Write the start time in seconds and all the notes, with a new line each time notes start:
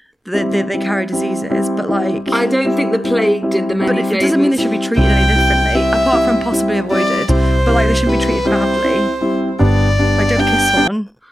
0.34 G3 C4 E4
0.73 G3 C4 E4
1.12 G3 C4 E4
1.50 G3 C4 E4
1.88 G3 C4 E4
2.26 G3 C4 E4
2.64 G3 C4 E4
3.04 G3 C4 E4
3.42 G3 C4 E4
3.80 G3 C4 E4
4.20 G3 C4 E4
4.58 G3 C4 E4
4.97 C2 G3 C4 E4 G5
5.35 G3 C4 E4
5.74 G3 C4 E4 E5
6.12 G3 C4 E4
6.52 G3 C4 E4
6.91 G3 C4 E4 D5
7.28 C2 G3 C4 E4 C5
7.67 G3 C4 E4
8.06 G3 C4 E4 B4
8.45 G3 C4 E4 C5
8.83 C4 E4
9.21 G3 C4 E4
9.59 G1 G3 B3 D4 D5
9.99 G3 B3 D4
10.36 G3 B3 D4 G5
10.76 G3 B3 D4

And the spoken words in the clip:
They, they, they carry diseases, but like, I don't think the plague did them any but it, it doesn't mean they should be treated any differently, apart from possibly avoided. But like, they shouldn't be treated badly. Like, don't kiss one,